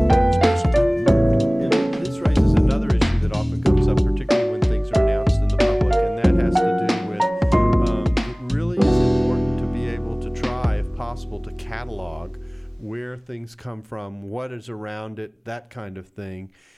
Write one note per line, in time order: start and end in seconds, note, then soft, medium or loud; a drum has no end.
0.00 0.25 F3 medium
0.00 0.25 A3 soft
0.00 0.26 B3 medium
0.00 0.11 E5 loud
0.00 shaker soft
0.09 0.56 F2 loud
0.09 0.41 B4 medium
0.09 0.40 G5 loud
0.09 kick medium
0.09 closed hi-hat medium
0.09 shaker soft
0.32 closed hi-hat medium
0.32 high conga medium
0.32 shaker soft
0.41 0.73 A4 medium
0.41 0.75 F5 loud
0.41 snare loud
0.41 closed hi-hat loud
0.41 shaker medium
0.64 kick medium
0.64 high conga medium
0.64 shaker soft
0.74 1.06 F4 medium
0.74 1.05 D5 medium
0.74 closed hi-hat medium
0.74 low conga medium
0.74 shaker soft
0.97 shaker soft
1.06 1.35 A1 loud
1.06 2.00 C#3 medium
1.06 2.00 G3 medium
1.06 2.01 B3 medium
1.06 1.69 E4 medium
1.06 1.74 C#5 loud
1.06 kick loud
1.06 closed hi-hat loud
1.06 shaker medium
1.30 shaker soft
1.40 closed hi-hat medium
1.40 high conga soft
1.40 shaker soft
1.61 high conga medium
1.61 shaker soft
1.71 2.98 C#4 medium
1.71 2.97 A4 medium
1.71 snare loud
1.71 closed hi-hat loud
1.71 shaker medium
1.93 snare soft
1.93 shaker soft
2.05 closed hi-hat medium
2.05 low conga medium
2.05 shaker soft
2.26 kick loud
2.26 shaker soft
2.36 2.65 F1 loud
2.36 2.83 D#3 medium
2.36 2.83 G3 soft
2.36 2.84 A3 medium
2.36 kick loud
2.36 closed hi-hat loud
2.36 high conga soft
2.36 low conga medium
2.36 shaker medium
2.57 kick loud
2.57 shaker medium
2.70 closed hi-hat medium
2.70 shaker soft
2.90 kick medium
2.90 closed hi-hat soft
2.90 high conga medium
2.90 shaker soft
3.01 3.29 F1 medium
3.01 snare loud
3.01 closed hi-hat medium
3.01 shaker medium
3.22 high conga medium
3.22 shaker soft
3.33 3.62 D#1 medium
3.33 open hi-hat medium
3.33 low conga medium
3.33 shaker medium
3.55 shaker soft
3.65 3.93 E1 loud
3.65 4.12 G3 medium
3.65 4.12 D4 soft
3.65 4.13 F#4 medium
3.65 kick loud
3.65 closed hi-hat medium
3.98 kick medium
3.98 closed hi-hat medium
4.29 4.91 F#4 medium
4.29 4.96 D5 medium
4.29 snare loud
4.29 closed hi-hat medium
4.62 kick medium
4.62 snare soft
4.62 closed hi-hat medium
4.93 5.56 G4 medium
4.93 5.60 E5 medium
4.93 kick medium
4.93 closed hi-hat medium
5.26 5.72 G1 medium
5.26 kick medium
5.26 closed hi-hat medium
5.50 closed hi-hat soft
5.59 5.90 F#4 medium
5.59 5.92 D5 medium
5.59 snare loud
5.59 closed hi-hat loud
5.81 kick medium
5.91 6.53 A#4 medium
5.91 6.58 F5 medium
5.91 closed hi-hat medium
6.23 6.52 D#2 loud
6.23 7.49 F3 medium
6.23 7.49 F#3 medium
6.23 7.49 C#4 soft
6.23 kick loud
6.23 closed hi-hat medium
6.55 7.17 A#4 medium
6.55 7.22 F#5 medium
6.55 closed hi-hat medium
6.89 snare loud
6.89 closed hi-hat loud
7.20 7.51 C#5 medium
7.20 7.54 A#5 medium
7.20 closed hi-hat medium
7.42 kick medium
7.52 7.81 G#1 medium
7.52 7.99 F#3 soft
7.52 8.00 A#3 soft
7.52 8.00 C4 soft
7.52 8.00 F4 medium
7.52 8.46 D#5 medium
7.52 8.45 C6 medium
7.52 kick medium
7.52 closed hi-hat medium
7.73 kick medium
7.87 closed hi-hat medium
8.06 kick medium
8.06 closed hi-hat soft
8.17 snare loud
8.17 closed hi-hat medium
8.50 8.68 A#1 medium
8.50 closed hi-hat medium
8.77 12.68 G3 medium
8.77 12.71 B3 medium
8.82 12.73 E1 medium
8.82 12.73 D4 medium
8.82 12.76 E4 medium
8.82 kick medium
8.82 crash medium
8.88 12.79 F#4 medium
10.43 snare soft
10.64 kick medium